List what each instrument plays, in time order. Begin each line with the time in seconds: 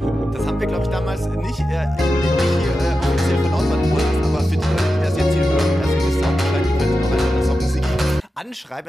Already playing: fingered electric bass A1, grand piano D#3 C#4 D#4 E4 G4, tonewheel organ A#3 C#4 G4
0.38 fingered electric bass G#1, grand piano G#2 G#3 C4 D#4 G#4, tonewheel organ C4 D#4 G#4
0.62 grand piano G#3 C4 D#4 A#4, tonewheel organ G#3 C4 D#4
0.78 fingered electric bass A#1
1.18 fingered electric bass G#1, tonewheel organ G#3 C4 D#4
1.43 grand piano A#5
1.58 fingered electric bass D2, grand piano G#5
1.83 grand piano F5
1.99 fingered electric bass C#2, tonewheel organ C#3 F3 G#4 C5, grand piano C#3 C4 C#4 F4 G#4, string section F4 G#4 C5, tambourine
2.23 fingered electric bass D#2, tambourine
2.30 grand piano C4 C#4 F4 A#4
2.38 fingered electric bass F2, clap, tambourine
2.62 fingered electric bass A#1, string section C4 F4 G#4, tambourine
2.79 fingered electric bass C2, tambourine
3.03 fingered electric bass C#2, grand piano C#3 C4 F4 G#4, clap, tambourine
3.09 grand piano A#4
3.18 fingered electric bass F2, string section C4 F4 G#4, clap, tambourine
3.44 tambourine
3.58 fingered electric bass C#2, grand piano C#3 A#3 D#4 F#4 G#4, tonewheel organ D#3 G#3 A#3 F#4, string section A#3 D#4 F#4, tambourine
3.83 fingered electric bass D#2, tambourine
3.90 grand piano A#3 D#4 F#4 G4
3.97 fingered electric bass C#2, grand piano G#4, clap, tambourine
4.23 fingered electric bass D#2, tambourine
4.39 fingered electric bass F2, tambourine
4.63 fingered electric bass D#2, grand piano F4 C#5, clap, tambourine
4.78 fingered electric bass F#2, grand piano F#4 D#5, clap, tambourine
5.03 grand piano F4 C#5, tambourine
5.18 fingered electric bass D#2, grand piano D#3 C#4 D#4 F4 F#4, tonewheel organ F#3 C#4 F5, string section F4 F#4 C#5, tambourine
5.43 fingered electric bass C#2, tambourine
5.50 grand piano C#4 D#4 F#4 F5
5.56 fingered electric bass F2, grand piano G#4, clap, tambourine
5.84 fingered electric bass D#2, string section C#4 F#4 A#4, tambourine
5.99 fingered electric bass C#2, tambourine
6.23 fingered electric bass D#2, grand piano C#4 D#4 F#4 F5, clap, tambourine
6.39 fingered electric bass F#2, string section C#4 F4 G#4, clap, tambourine
6.64 fingered electric bass C#2, tambourine
6.79 fingered electric bass G#1, grand piano G#2 C4 F4 F#4 A#4, tonewheel organ F#3 A#3 F#4 C5, string section A#3 C4 F#4, tambourine
7.03 fingered electric bass A#1, tambourine
7.11 grand piano C4 F#4 A#4 F5
7.19 fingered electric bass C2, clap, tambourine
7.44 fingered electric bass C#2, tambourine
7.60 fingered electric bass C2, tambourine
7.84 grand piano F#4 D#5, clap, tambourine
7.99 fingered electric bass D2, grand piano D#4 C5, clap, tambourine